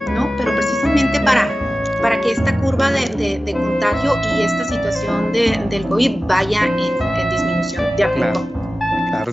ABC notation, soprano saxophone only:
X:1
M:4/4
L:1/8
Q:"Swing" 1/4=156
K:Alyd
V:1 name="Soprano saxophone"
B2 c2 e2 d c- | c6 z2 | [K:Dm] z2 c2 e4 | d c2 z4 z |
z2 c2 e4 | d c2 z2 a3 |]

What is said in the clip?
¿no? Pero precisamente para, para que esta curva de, contagio y esta situación del COVID vaya en, disminución de a poco a poco claro,